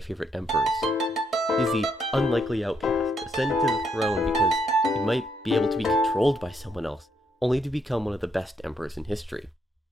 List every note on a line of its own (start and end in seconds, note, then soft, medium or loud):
0.49 0.65 A5 medium
0.66 0.83 B5 medium
0.82 1.06 E4 medium
0.82 1.06 A4 medium
0.82 1.06 C5 medium
0.82 0.88 C6 medium
1.00 1.05 A5 loud
1.16 1.21 A5 medium
1.33 1.64 E5 medium
1.49 1.73 E4 medium
1.49 1.73 A4 medium
1.49 1.73 C5 medium
1.67 1.72 D5 medium
1.83 1.88 E5 medium
2.00 2.31 G5 medium
2.16 2.39 E4 medium
2.16 2.40 G4 medium
2.16 2.40 C5 medium
2.83 3.06 E4 medium
2.83 3.07 G4 medium
2.83 3.07 C5 medium
3.17 3.22 G#5 medium
3.34 3.65 A5 loud
3.49 3.73 E4 medium
3.49 3.73 G#4 medium
3.49 3.74 B4 medium
3.68 3.83 B5 loud
3.85 4.00 G#5 medium
4.02 4.32 G#5 medium
4.16 4.40 E4 medium
4.16 4.41 G#4 medium
4.16 4.41 B4 medium
4.35 4.50 A5 medium
4.51 4.67 B5 loud
4.68 4.84 A5 medium
4.84 5.07 D4 medium
4.84 5.08 G4 medium
4.84 5.08 B4 medium
4.84 5.64 B5 medium
5.50 5.74 D4 medium
5.50 5.74 G4 medium
5.50 5.75 A4 medium
5.84 6.00 E4 medium
5.84 6.00 A4 medium
5.84 6.00 C5 medium
5.84 6.00 A5 medium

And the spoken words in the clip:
favorite emperors. He's the unlikely outcast, ascended to the throne because he might be able to be controlled by someone else, only to become one of the best emperors in history.